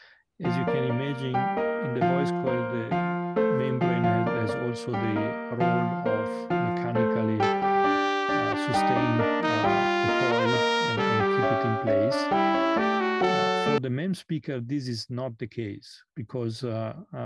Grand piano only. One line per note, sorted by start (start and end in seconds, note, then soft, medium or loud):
0.44 0.63 F3 medium
0.44 0.63 F4 medium
0.44 0.63 F5 medium
0.67 0.85 A#3 medium
0.67 0.86 A#4 medium
0.67 0.86 D5 medium
0.89 1.26 A#3 medium
0.89 1.26 A#4 medium
0.89 1.26 D5 medium
1.34 1.52 G3 medium
1.34 1.53 G4 medium
1.34 1.53 G5 medium
1.57 1.93 A#3 medium
1.57 1.94 A#4 medium
1.57 1.94 D#5 medium
2.01 2.38 F3 medium
2.01 2.38 F4 medium
2.01 2.38 F5 medium
2.46 2.83 A#3 medium
2.46 2.83 A#4 medium
2.46 2.83 C5 medium
2.91 3.28 F3 medium
2.91 3.28 F4 medium
2.91 3.28 F5 medium
3.36 3.73 A3 medium
3.36 3.73 A4 medium
3.36 3.73 C5 medium
3.81 3.99 F3 medium
3.81 4.00 F4 medium
3.81 4.00 F5 medium
4.03 4.22 F3 medium
4.03 4.22 F4 medium
4.03 4.22 F5 medium
4.26 4.44 A#3 medium
4.26 4.44 A#4 medium
4.26 4.45 D5 medium
4.49 4.85 A#3 medium
4.49 4.85 A#4 medium
4.49 4.85 D5 medium
4.93 5.11 G3 medium
4.93 5.12 G4 medium
4.93 5.12 G5 medium
5.16 5.52 A#3 medium
5.16 5.52 A#4 medium
5.16 5.53 D#5 medium
5.60 5.97 F3 medium
5.60 5.97 F4 medium
5.60 5.97 F5 medium
6.05 6.42 A#3 medium
6.05 6.42 A#4 medium
6.05 6.42 C5 medium
6.50 6.87 F3 medium
6.50 6.87 F4 medium
6.50 6.87 F5 medium
6.95 7.31 A3 medium
6.95 7.32 A4 medium
6.95 7.32 C5 medium
7.40 7.58 G3 medium
7.40 7.58 G4 medium
7.40 7.58 G5 medium
7.62 7.80 G3 medium
7.62 7.80 G4 medium
7.62 7.80 G5 medium
7.84 8.21 D4 medium
7.84 8.21 D5 medium
8.29 8.65 D4 medium
8.29 8.66 D5 medium
8.74 8.92 G3 medium
8.74 8.92 G4 medium
8.74 8.92 G5 medium
8.96 9.14 D4 medium
8.96 9.15 D5 medium
9.19 9.55 A#3 medium
9.19 9.55 A#4 medium
9.19 9.55 D#5 medium
9.63 10.00 G3 medium
9.63 10.00 G4 medium
9.63 10.00 G5 medium
10.08 10.45 A#3 medium
10.08 10.45 A#4 medium
10.08 10.45 D#5 medium
10.53 10.89 A#3 medium
10.53 10.89 A#4 medium
10.53 10.90 D#5 medium
10.97 11.15 G3 medium
10.97 11.16 G4 medium
10.97 11.16 G5 medium
11.20 11.38 G3 medium
11.20 11.38 G4 medium
11.20 11.38 G5 medium
11.42 11.79 C#4 medium
11.42 11.79 C#5 medium
11.42 11.79 E5 medium
11.87 12.23 C#4 medium
11.87 12.24 C#5 medium
11.87 12.24 E5 medium
12.31 12.50 G3 medium
12.31 12.50 G4 medium
12.31 12.50 G5 medium
12.54 12.72 C#4 medium
12.54 12.72 C#5 medium
12.54 12.73 E5 medium
12.76 13.13 A3 medium
12.76 13.13 A4 medium
12.76 13.13 D5 medium
13.21 13.57 F#3 medium
13.21 13.58 F#4 medium
13.21 13.58 F#5 medium
13.66 13.78 A3 medium
13.66 13.78 A4 medium
13.66 13.78 D5 medium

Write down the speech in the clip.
as you can imagine, in the voice coil, the membrane has, has also the role of mechanically uh, sustain uh, the coil and, and keep it in place. Uh, for the MEMS speaker, this is not the case because uh,